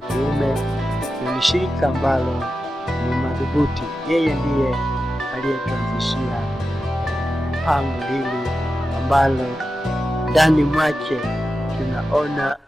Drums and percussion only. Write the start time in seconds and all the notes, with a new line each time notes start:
0.10 shaker
0.34 shaker
0.56 shaker
0.68 shaker
0.91 shaker
1.03 shaker
1.14 shaker
1.27 shaker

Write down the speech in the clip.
kiume na ni shirika ambalo ni madhubuti. Yeye ndiye aliyetuanzishia eh, pango hili ambalo ndani mwake tunaona